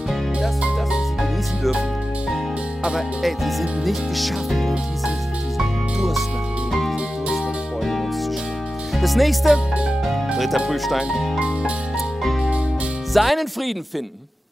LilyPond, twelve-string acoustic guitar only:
\new Staff \with { instrumentName = "Twelve-string acoustic guitar" } { \time 4/4 \key des \lydian \tempo 4 = 108 <des f aes des' aes'>8 <aes des' aes'>8 <f aes des' aes'>8 <aes des' aes'>8 <des f aes des' aes'>4 <f aes des' aes'>4 | <ees bes c' aes'>8 <bes c' aes'>8 <ees bes c' aes'>8 <bes c' aes'>8 <ees bes c' aes'>4 <ees bes c' aes'>4 | <des f bes f' aes'>8 <bes f' aes'>8 <f bes f' aes'>8 <bes f' aes'>8 <des f bes f' aes'>4 <f bes f' aes'>4 | <ees bes ees' g'>8 <bes ees' g'>8 <ees bes ees' g'>8 <bes ees' g'>8 <ees bes ees' g'>4 <ees bes ees' g'>4 |
<des f aes des' aes'>8 <aes des' aes'>8 <f aes des' aes'>8 <aes des' aes'>8 <des f aes des' aes'>4 <f aes des' aes'>4 | <ees bes c' aes'>4 <ees bes c' aes'>8 <bes c' aes'>8 <c ees c' ees' g'>4 <ees c' ees' g'>4 | }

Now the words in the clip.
dass, dass wir sie genießen dürfen, aber ey, sie sind nicht geschaffen, um diese, diesen Durst nach Leben, diesen Durst nach Freude in uns zu stillen. Das nächste, dritter Prüfstein, seinen Frieden finden,